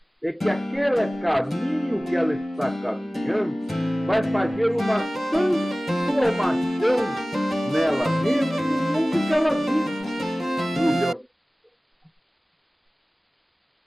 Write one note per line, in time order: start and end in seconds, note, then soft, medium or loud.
0.40 0.96 G3 medium
0.40 0.95 A#3 medium
0.40 0.95 D4 medium
0.40 0.95 G4 medium
0.96 1.50 G3 soft
0.96 1.51 A#3 medium
0.96 1.51 D4 soft
0.96 1.51 G4 medium
1.51 2.06 F3 medium
1.51 2.05 A3 medium
1.51 2.06 C4 medium
1.51 2.05 F4 medium
2.06 2.61 F3 soft
2.06 2.61 A3 medium
2.06 2.61 C4 soft
2.06 2.61 F4 medium
2.61 3.15 G3 medium
2.61 3.14 A#3 medium
2.61 3.14 D4 medium
2.61 3.13 G4 medium
3.14 3.69 G3 soft
3.14 3.69 A#3 medium
3.14 3.69 D4 medium
3.14 3.69 G4 medium
3.69 4.23 A2 medium
3.69 4.22 E3 medium
3.69 4.22 A3 medium
3.69 4.22 C4 medium
3.69 4.21 E4 medium
4.23 4.79 A2 medium
4.23 4.78 E3 medium
4.23 4.78 A3 medium
4.23 4.78 C4 medium
4.23 4.78 E4 medium
4.78 4.98 G3 medium
4.78 4.98 A#3 medium
4.78 4.98 D4 medium
4.78 5.00 G4 medium
4.78 4.96 G4 medium
4.98 5.14 A#3 soft
4.98 5.15 D4 soft
4.98 5.15 G4 soft
4.98 5.17 A#4 medium
5.14 5.33 G3 soft
5.14 5.33 A#3 medium
5.14 5.33 D4 medium
5.14 5.32 G4 medium
5.14 5.34 C5 medium
5.33 5.51 G3 soft
5.33 5.51 A#3 soft
5.33 5.52 D4 medium
5.33 5.53 G4 medium
5.33 5.51 D5 medium
5.51 5.70 G3 soft
5.51 5.70 A#3 medium
5.51 5.69 D4 medium
5.51 5.68 G4 soft
5.51 5.72 D5 medium
5.69 5.87 A#3 soft
5.69 5.87 D4 soft
5.69 5.87 G4 soft
5.69 5.90 A#4 medium
5.87 6.07 F3 medium
5.87 6.07 A3 medium
5.87 6.07 C4 medium
5.87 6.06 F4 medium
5.87 6.10 C5 medium
6.07 6.24 A3 soft
6.07 6.24 C4 soft
6.07 6.25 F4 soft
6.07 6.28 A4 medium
6.24 6.42 F3 medium
6.24 6.42 A3 medium
6.24 6.42 C4 medium
6.24 6.41 F4 medium
6.24 6.44 A#4 medium
6.42 6.60 F3 soft
6.42 6.62 A3 soft
6.42 6.61 C4 medium
6.42 6.61 F4 medium
6.42 6.79 A4 medium
6.61 6.79 F3 medium
6.61 6.79 A3 medium
6.61 6.79 C4 soft
6.61 6.78 F4 medium
6.80 6.97 A3 soft
6.80 6.97 C4 soft
6.80 6.97 F4 medium
6.80 6.99 A4 medium
6.97 7.16 G3 medium
6.97 7.16 A#3 medium
6.97 7.15 D4 medium
6.97 7.18 G4 medium
6.97 7.14 G4 medium
7.15 7.32 A#3 soft
7.15 7.33 D4 soft
7.15 7.33 G4 soft
7.15 7.36 A#4 medium
7.32 7.50 G3 medium
7.32 7.51 A#3 medium
7.32 7.50 D4 medium
7.32 7.49 G4 medium
7.32 7.53 C5 medium
7.51 7.68 G3 soft
7.51 7.69 A#3 soft
7.51 7.70 D4 medium
7.51 7.70 G4 medium
7.51 7.70 D5 medium
7.69 7.87 G3 soft
7.69 7.88 A#3 medium
7.69 7.87 D4 medium
7.69 7.86 G4 medium
7.69 7.87 D5 medium
7.87 8.05 A#3 soft
7.87 8.05 D4 soft
7.87 8.05 G4 soft
7.87 8.07 A#4 medium
8.04 8.24 A2 medium
8.04 8.24 E3 medium
8.04 8.24 A3 medium
8.04 8.24 C4 medium
8.04 8.22 E4 medium
8.04 8.24 C5 medium
8.24 8.41 A3 soft
8.24 8.40 C4 soft
8.24 8.41 E4 soft
8.24 8.43 D5 medium
8.41 8.58 E3 medium
8.41 8.57 A3 medium
8.41 8.57 C4 medium
8.41 8.57 E4 medium
8.41 8.51 E5 medium
8.52 8.59 D5 medium
8.58 8.78 A2 soft
8.58 8.76 E3 soft
8.58 8.77 A3 medium
8.58 8.77 C4 soft
8.58 8.78 E4 medium
8.58 8.96 C5 medium
8.77 8.95 E3 soft
8.77 8.95 A3 soft
8.77 8.96 C4 soft
8.77 8.95 E4 medium
8.94 9.13 A3 soft
8.94 9.12 C4 soft
8.94 9.13 E4 soft
8.94 9.13 A4 medium
9.12 9.32 G3 medium
9.12 9.32 A#3 medium
9.12 9.32 D4 medium
9.12 9.31 G4 medium
9.12 9.33 E5 medium
9.31 9.49 D4 soft
9.31 9.49 G4 soft
9.31 9.49 D5 medium
9.49 9.67 G3 medium
9.49 9.67 A#3 medium
9.49 9.66 D4 medium
9.49 9.66 G4 medium
9.49 9.69 D5 medium
9.67 9.85 G3 soft
9.67 9.85 A#3 soft
9.67 9.86 D4 soft
9.67 9.86 G4 soft
9.67 9.88 C5 medium
9.86 10.04 G3 soft
9.86 10.03 A#3 soft
9.86 10.02 D4 medium
9.86 10.02 G4 medium
9.86 10.04 A#4 medium
10.03 10.19 A#3 soft
10.03 10.20 D4 soft
10.03 10.20 G4 soft
10.03 10.24 A#4 medium
10.20 10.40 F3 medium
10.20 10.40 A3 medium
10.20 10.40 C4 medium
10.20 10.39 F4 medium
10.20 10.40 A4 medium
10.40 10.57 A3 soft
10.40 10.57 C4 soft
10.40 10.58 F4 soft
10.40 10.60 C5 medium
10.57 10.75 F3 medium
10.57 10.74 A3 medium
10.57 10.74 C4 medium
10.57 10.74 F4 medium
10.57 10.77 E5 medium
10.75 10.92 F3 medium
10.75 10.94 A3 soft
10.75 10.93 C4 medium
10.75 10.94 F4 medium
10.75 11.13 F5 medium
10.94 11.12 F3 medium
10.94 11.12 A3 soft
10.94 11.12 C4 medium
10.94 11.10 F4 medium